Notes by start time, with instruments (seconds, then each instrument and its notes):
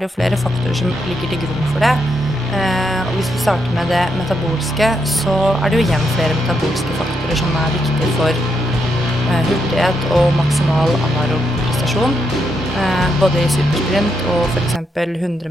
0.19 fingered electric bass B0, distorted electric guitar B1
0.89 fingered electric bass C1, distorted electric guitar C2
1.60 fingered electric bass D1, distorted electric guitar D2
2.30 fingered electric bass B0, distorted electric guitar B1
3.04 fingered electric bass B0, distorted electric guitar B1
3.74 fingered electric bass C1, distorted electric guitar C2
4.44 fingered electric bass D1, distorted electric guitar D2
5.16 fingered electric bass D1, distorted electric guitar D2
5.69 fingered electric bass E1, distorted electric guitar E2
5.87 fingered electric bass B0, distorted electric guitar B1, string machine B3 F#4 B4, kick, crash
6.24 crash
6.59 fingered electric bass C1, distorted electric guitar C2, snare, crash
6.95 crash
7.30 fingered electric bass D1, distorted electric guitar D2, kick, crash
7.67 crash
8.01 fingered electric bass B0, distorted electric guitar B1, snare, crash
8.38 crash
8.73 fingered electric bass B0, distorted electric guitar B1, kick, crash
8.94 snare
9.09 crash
9.43 fingered electric bass C1, distorted electric guitar C2, snare, crash
9.80 crash
10.15 fingered electric bass D1, distorted electric guitar D2, kick, crash
10.51 crash
10.86 fingered electric bass B0, distorted electric guitar B1, snare, crash
11.22 crash
11.42 snare
11.57 fingered electric bass B0, distorted electric guitar B1, kick, crash
11.78 snare
11.94 crash
12.29 fingered electric bass C1, distorted electric guitar C2, snare, crash
12.66 crash
13.01 fingered electric bass D1, distorted electric guitar D2, kick, crash
13.38 crash
13.71 fingered electric bass B0, distorted electric guitar B1, snare, crash
14.08 crash
14.43 fingered electric bass B0, distorted electric guitar B1, kick, crash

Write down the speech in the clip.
det jo flere faktorer som ligger til grunn for det. Eh, og hvis vi starter med det metabolske, så er det jo igjen flere metabolske faktorer som er viktige for eh, hurtighet og maksimal anarob prestasjon. Eh, både i supersprint og f.eks. 100